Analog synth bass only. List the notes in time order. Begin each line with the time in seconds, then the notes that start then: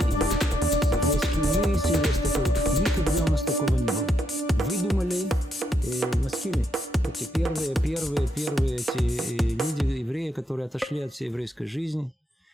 0.11 E1
0.21 E1
0.31 E1
0.51 E1
0.62 E2
0.72 E1
0.92 E1
1.02 E2
1.13 E1
1.33 E1
1.43 E1
1.53 E1
1.74 E2
1.84 E2
1.94 E2
2.15 F#1
2.25 F#1
2.35 F#1
2.56 E1
2.66 E1
2.76 E1
2.96 A1
3.07 A1
3.17 A1